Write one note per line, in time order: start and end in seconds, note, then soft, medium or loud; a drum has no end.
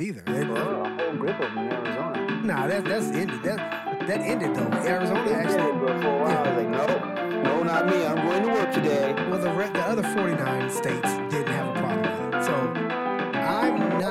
0.27 0.67 D2 medium
0.27 0.51 F#3 medium
0.27 0.51 F#4 medium
0.27 high bongo medium
0.27 high conga soft
0.27 high timbale medium
0.42 high bongo soft
0.42 high conga soft
0.42 high timbale medium
0.55 0.67 A3 medium
0.55 0.68 A4 medium
0.55 high bongo medium
0.55 high conga medium
0.55 high timbale medium
0.55 claves medium
0.70 1.10 A1 medium
0.70 0.94 F#4 medium
0.70 0.94 F#5 medium
0.70 high bongo soft
0.70 high conga soft
0.84 high bongo medium
0.84 high conga soft
0.84 high timbale medium
0.99 1.23 A3 medium
0.99 1.23 A4 medium
0.99 high conga soft
0.99 high timbale medium
0.99 claves medium
1.13 1.79 A1 medium
1.13 high bongo soft
1.13 low bongo medium
1.13 high conga medium
1.28 1.51 E4 medium
1.28 1.51 E5 medium
1.28 high bongo soft
1.28 high conga medium
1.28 high timbale medium
1.42 high bongo medium
1.42 high conga soft
1.42 high timbale medium
1.42 claves medium
1.56 1.80 G4 medium
1.56 1.80 G5 medium
1.56 high bongo soft
1.56 high conga soft
1.71 high bongo medium
1.71 high conga medium
1.71 high timbale medium
1.85 2.12 E2 medium
1.85 2.09 E4 medium
1.85 2.09 E5 medium
1.85 high bongo soft
1.85 high conga soft
1.85 high timbale medium
1.85 claves medium
2.00 high bongo medium
2.00 high conga soft
2.14 2.27 E2 medium
2.14 2.26 G3 medium
2.14 2.26 G4 medium
2.14 high conga soft
2.14 high timbale medium
2.28 2.94 D2 medium
2.28 2.51 C#4 medium
2.28 2.52 C#5 medium
2.28 high bongo soft
2.28 low bongo medium
2.28 high conga medium
2.28 high timbale medium
2.28 claves medium
2.43 high bongo soft
2.56 2.80 F#3 medium
2.56 2.80 F#4 medium
2.56 high bongo medium
2.56 high timbale medium
2.71 high bongo soft
2.71 high conga soft
2.71 high timbale medium
2.85 2.97 A3 medium
2.85 2.98 A4 medium
2.85 high bongo medium
2.85 high conga medium
2.85 high timbale medium
2.85 claves medium
2.99 3.40 D2 medium
2.99 3.24 F#4 medium
2.99 3.24 F#5 medium
2.99 high bongo soft
2.99 high conga soft
3.14 high bongo medium
3.14 high conga soft
3.14 high timbale medium
3.28 3.52 A3 medium
3.28 3.53 A4 medium
3.28 high conga soft
3.28 high timbale medium
3.28 claves medium
3.43 4.09 A1 medium
3.43 high bongo soft
3.43 low bongo medium
3.43 high conga medium
3.58 3.81 E4 medium
3.58 3.82 E5 medium
3.58 high bongo soft
3.58 high timbale medium
3.72 high bongo medium
3.72 high conga soft
3.72 high timbale medium
3.72 claves medium
3.86 4.10 G4 medium
3.86 4.10 G5 medium
3.86 high bongo soft
3.86 high conga soft
4.00 high bongo medium
4.00 high conga medium
4.00 high timbale medium
4.14 4.41 C#2 medium
4.14 4.38 E4 medium
4.14 4.38 E5 medium
4.14 high conga soft
4.14 high timbale medium
4.14 claves medium
4.29 high bongo medium
4.29 high conga soft
4.29 high timbale medium
4.43 4.57 C#2 medium
4.43 4.55 G3 medium
4.43 4.56 G4 medium
4.43 high conga soft
4.43 high timbale medium
4.58 5.24 D2 medium
4.58 4.85 G3 medium
4.58 4.82 C#4 medium
4.58 4.82 C#5 medium
4.58 high bongo soft
4.58 low bongo medium
4.58 high conga medium
4.58 low timbale medium
4.58 claves medium
4.72 high bongo soft
4.72 high conga medium
4.72 low timbale medium
4.86 5.10 F#3 medium
4.86 4.94 F#3 medium
4.86 5.10 F#4 medium
4.86 5.10 F#5 medium
4.86 high bongo medium
4.86 high conga soft
4.86 high timbale medium
5.01 5.15 A3 medium
5.01 high bongo soft
5.01 high conga soft
5.01 high timbale medium
5.15 5.39 A3 medium
5.15 5.23 B3 medium
5.15 5.39 A4 medium
5.15 5.39 A5 medium
5.15 high bongo medium
5.15 high conga medium
5.15 high timbale loud
5.15 claves medium
5.29 5.69 D2 medium
5.29 5.37 B3 medium
5.29 high bongo soft
5.29 high conga soft
5.44 5.77 D4 loud
5.44 5.56 F#4 medium
5.44 5.56 F#5 medium
5.44 5.56 F#6 medium
5.44 high bongo medium
5.44 high conga soft
5.44 high timbale medium
5.58 5.82 B3 medium
5.58 5.82 B4 medium
5.58 5.82 B5 medium
5.58 high conga soft
5.58 high timbale medium
5.58 claves medium
5.72 6.39 F2 medium
5.72 6.03 B3 medium
5.72 high bongo soft
5.72 low bongo medium
5.72 high conga medium
5.87 6.11 F3 medium
5.87 6.11 F4 medium
5.87 6.11 F5 medium
5.87 high bongo soft
5.87 high timbale medium
6.01 6.10 A3 medium
6.01 high bongo medium
6.01 high conga soft
6.01 high timbale medium
6.01 claves medium
6.16 6.39 A3 medium
6.16 6.63 B3 loud
6.16 6.39 A4 medium
6.16 6.40 A5 medium
6.16 high bongo soft
6.16 high conga soft
6.30 high bongo medium
6.30 high conga loud
6.30 high timbale medium
6.44 6.84 C2 medium
6.44 6.68 F3 medium
6.44 6.68 F4 medium
6.44 6.68 F5 medium
6.44 high bongo soft
6.44 high conga soft
6.44 low conga medium
6.44 high timbale medium
6.44 claves medium
6.59 6.91 A3 medium
6.59 high bongo medium
6.59 high conga soft
6.73 6.97 A3 medium
6.73 6.97 A4 medium
6.73 6.97 A5 medium
6.73 high conga soft
6.73 high timbale medium
6.87 7.54 A#1 medium
6.87 7.20 G3 medium
6.87 high bongo soft
6.87 low bongo medium
6.87 high conga medium
6.87 high timbale medium
6.87 low timbale medium
6.87 claves medium
7.02 7.14 D4 medium
7.02 7.14 D5 medium
7.02 7.14 D6 medium
7.02 high bongo soft
7.16 7.40 F3 medium
7.16 7.31 F3 medium
7.16 7.41 F4 medium
7.16 7.41 F5 medium
7.16 high bongo medium
7.16 high conga soft
7.16 high timbale medium
7.31 7.48 A3 medium
7.31 high bongo soft
7.31 high conga soft
7.31 high timbale medium
7.45 7.69 A#3 medium
7.45 7.60 A#3 medium
7.45 7.69 A#4 medium
7.45 7.69 A#5 medium
7.45 high bongo medium
7.45 high conga medium
7.45 high timbale loud
7.45 claves medium
7.59 7.99 F2 medium
7.59 7.67 A#3 medium
7.59 high bongo soft
7.59 high conga soft
7.74 8.06 D4 medium
7.74 7.86 F4 medium
7.74 7.86 F5 medium
7.74 7.86 F6 medium
7.74 high bongo medium
7.74 high conga soft
7.74 high timbale medium
7.88 8.12 D4 medium
7.88 8.12 D5 medium
7.88 8.12 D6 medium
7.88 high conga soft
7.88 high timbale medium
7.88 claves medium
8.02 8.69 A1 medium
8.02 8.32 A#3 medium
8.02 high bongo soft
8.02 low bongo medium
8.02 high conga medium
8.17 8.41 G3 medium
8.17 8.41 G4 medium
8.17 8.41 G5 medium
8.17 high bongo soft
8.17 high timbale medium
8.31 8.45 C4 medium
8.31 high bongo medium
8.31 high conga soft
8.31 high timbale medium
8.31 claves medium
8.45 8.69 C4 medium
8.45 8.86 C4 loud
8.45 8.69 C5 medium
8.45 8.69 C6 medium
8.45 high bongo soft
8.45 high conga soft
8.60 high bongo medium
8.60 high conga medium
8.60 high timbale medium
8.73 9.14 D2 medium
8.73 8.98 F#3 medium
8.73 8.98 F#4 medium
8.73 8.98 F#5 medium
8.73 high bongo soft
8.73 high conga soft
8.73 low conga medium
8.73 high timbale medium
8.73 claves medium
8.89 9.30 C4 medium
8.89 high bongo medium
8.89 high conga soft
8.89 low conga medium
9.02 9.27 A3 medium
9.02 9.27 A4 medium
9.02 9.27 A5 medium
9.02 high conga soft
9.02 high timbale medium
9.16 9.84 G1 medium
9.16 high bongo soft
9.16 low bongo medium
9.16 high conga medium
9.16 high timbale medium
9.16 low timbale medium
9.16 claves medium
9.31 9.43 D4 medium
9.31 9.43 D5 medium
9.31 9.44 D6 medium
9.31 high bongo soft
9.46 9.70 G3 medium
9.46 9.70 G4 medium
9.46 9.70 G5 medium
9.46 high bongo medium
9.46 high conga soft
9.46 high timbale medium
9.60 high bongo soft
9.60 high conga soft
9.60 high timbale medium
9.75 9.99 B3 medium
9.75 9.99 B4 medium
9.75 9.99 B5 medium
9.75 high bongo medium
9.75 high conga loud
9.75 high timbale medium
9.75 claves medium
9.88 10.29 D2 medium
9.88 high bongo soft
9.88 high conga soft
10.03 10.15 G4 medium
10.03 10.15 G5 medium
10.03 10.16 G6 medium
10.03 high bongo medium
10.03 high conga soft
10.03 high timbale medium
10.18 10.41 D4 medium
10.18 10.41 D5 medium
10.18 10.42 D6 medium
10.18 high conga soft
10.18 high timbale medium
10.18 claves medium
10.32 10.98 C2 medium
10.32 high bongo soft
10.32 low bongo medium
10.32 high conga medium
10.32 low timbale medium
10.46 10.70 G3 medium
10.46 10.70 G4 medium
10.46 10.70 G5 medium
10.46 high bongo soft
10.46 high timbale medium
10.60 high bongo medium
10.60 high timbale medium
10.60 claves medium
10.75 10.98 A#3 medium
10.75 10.99 A#4 medium
10.75 10.99 A#5 medium
10.75 high bongo soft
10.75 high conga soft
10.89 high bongo medium
10.89 high conga medium
10.89 high timbale medium
11.03 11.44 G2 medium
11.03 11.27 G3 medium
11.03 11.27 G4 medium
11.03 11.27 G5 medium
11.03 high bongo soft
11.03 high conga soft
11.03 low conga medium
11.03 high timbale medium
11.03 claves medium
11.18 high bongo medium
11.18 high conga soft
11.32 11.56 A#3 medium
11.32 11.56 A#4 medium
11.32 11.56 A#5 medium
11.32 high conga soft
11.32 high timbale medium
11.46 12.13 F2 medium
11.46 11.74 G3 medium
11.46 high bongo soft
11.46 low bongo medium
11.46 high conga medium
11.46 high timbale loud
11.46 claves medium
11.60 11.73 C4 medium
11.60 11.73 C5 medium
11.60 11.73 C6 medium
11.60 high bongo soft
11.60 high conga medium
11.75 11.99 F3 medium
11.75 11.82 F3 medium
11.75 11.99 F4 medium
11.75 11.99 F5 medium
11.75 high bongo medium
11.75 high conga soft
11.75 high timbale medium
11.89 12.16 A3 medium
11.89 high bongo soft
11.89 high conga soft
11.89 high timbale medium
12.04 12.28 A3 medium
12.04 12.28 A4 medium
12.04 12.28 A5 medium
12.04 high bongo medium
12.04 high conga medium
12.04 high timbale medium
12.04 claves medium
12.17 12.58 C2 medium
12.17 12.32 B3 medium
12.17 high bongo soft
12.17 high conga soft
12.32 12.73 B3 loud
12.32 12.44 F4 medium
12.32 12.45 F5 medium
12.32 12.45 F6 medium
12.32 high bongo medium
12.32 high conga soft
12.32 high timbale medium
12.46 12.71 C4 medium
12.46 12.71 C5 medium
12.46 12.71 C6 medium
12.46 high conga soft
12.46 high timbale medium
12.46 claves medium
12.61 13.28 E2 medium
12.61 high bongo soft
12.61 low bongo medium
12.61 high conga medium
12.75 12.99 E3 medium
12.75 12.89 A3 medium
12.75 12.99 E4 medium
12.75 13.00 E5 medium
12.75 high bongo soft
12.75 high conga medium
12.75 high timbale medium
12.89 13.30 B3 loud
12.89 high bongo medium
12.89 high timbale medium
12.89 claves medium
13.05 13.28 G3 medium
13.05 13.29 G4 medium
13.05 13.29 G5 medium
13.05 high bongo soft
13.05 high conga soft
13.19 high bongo medium
13.19 high conga medium
13.19 high timbale medium
13.32 13.73 A1 medium
13.32 13.57 E3 medium
13.32 13.74 C#4 loud
13.32 13.57 E4 medium
13.32 13.58 E5 medium
13.32 high bongo soft
13.32 high conga soft
13.32 low conga medium
13.32 high timbale medium
13.32 claves medium
13.48 high bongo medium
13.48 high conga soft
13.62 13.86 G3 medium
13.62 13.86 G4 medium
13.62 13.86 G5 medium
13.62 high bongo medium
13.62 high conga soft
13.62 high timbale medium
13.76 14.00 D2 medium
13.76 14.00 G3 medium
13.76 low bongo medium
13.76 high conga medium
13.76 claves medium
13.81 low timbale medium
13.91 14.00 B3 medium
13.91 14.00 B4 medium
13.91 14.00 B5 medium
13.91 low bongo medium
13.91 low timbale medium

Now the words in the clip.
either. They- a whole grip of them in Arizona. Nah, that's that's ended. That that ended though. Arizona It actually. did, but for a while, yeah. I was like, nope, no, not me. I'm going to work today. Well, the re- the other forty nine states didn't have a mm-hmm. problem with it, so I'm not